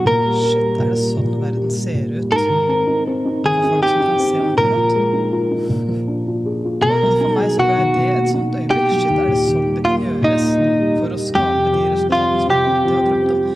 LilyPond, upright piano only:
\new Staff \with { instrumentName = "Upright piano" } { \clef bass \time 6/8 \key ees \major \tempo 4. = 53 bes,16 g16 g'16 g16 bes,16 g16 bes,16 g16 g'16 g16 bes,16 g16 | aes,16 ees16 c'16 ees'16 c'16 ees'16 ees16 ees'16 c'16 ees'16 c'16 ees'16 | bes,16 f16 aes16 ees'16 f'16 ees'16 bes,16 f16 d'16 f'16 aes'16 f'16 | b,16 fis16 dis'16 fis16 b,16 dis16 b,16 ais16 dis'8 b,16 fis16 |
ees,16 bes,16 ees16 g16 bes16 g16 bes,16 bes16 ees16 g16 bes16 g16 | f,16 c16 f16 g16 c'16 g16 c16 c'16 f16 g16 c'16 g16 | }